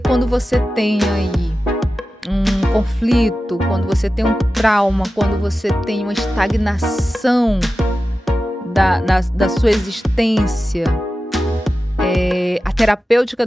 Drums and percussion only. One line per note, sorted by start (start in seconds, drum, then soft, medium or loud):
0.05 kick loud
0.53 kick medium
1.01 snare loud
1.01 clap medium
1.34 kick loud
1.82 kick loud
1.99 cross-stick medium
2.47 snare loud
2.47 clap medium
2.63 kick loud
3.11 kick medium
3.92 kick loud
4.40 kick loud
4.56 cross-stick loud
4.56 snare loud
4.56 clap loud
5.05 snare medium
5.21 kick loud
5.69 kick medium
6.17 snare loud
6.17 clap medium
6.50 kick loud
6.98 kick medium
7.15 cross-stick loud
7.63 snare loud
7.63 clap medium
7.79 kick loud
8.27 kick medium
8.76 kick medium
9.08 kick loud
9.57 kick loud
9.73 cross-stick loud
9.73 snare loud
9.73 clap medium
10.05 kick medium
10.37 kick loud
10.86 kick medium
11.33 snare loud
11.33 clap medium
11.66 kick loud
12.15 kick medium
12.31 cross-stick loud
12.79 snare loud
12.79 clap medium